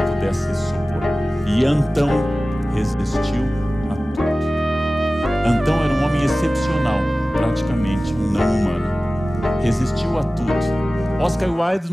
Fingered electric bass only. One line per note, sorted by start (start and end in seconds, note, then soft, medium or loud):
0.00 0.99 F1 medium
1.03 1.69 F1 medium
1.73 2.06 A1 medium
2.08 3.09 A#1 medium
3.14 3.80 G#1 medium
3.83 4.16 D2 medium
4.19 5.20 D#2 medium
5.24 5.90 G1 medium
5.94 6.26 B1 medium
6.29 7.30 C2 medium
7.34 8.00 A#1 medium
8.04 8.36 E1 medium
8.38 9.39 F1 medium
9.43 10.09 F1 medium
10.13 10.45 A1 medium
10.48 11.49 A#1 medium